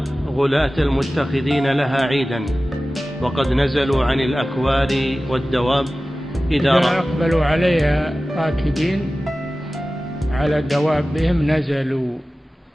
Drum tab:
HH |x---x---x-x-x-x-|x---x---x-x-x-x-|x---x---x-x-x-x-|
SD |----o------ro---|----o------ro---|----o------ro---|
BD |---o------o---o-|o--o------o---o-|o--o------o---o-|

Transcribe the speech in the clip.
غلاة المتخذين لها عيدا وقد نزلوا عن الأكوار والدواب إذا, إذا أقبلوا عليها راكبين على دوابهم نزلوا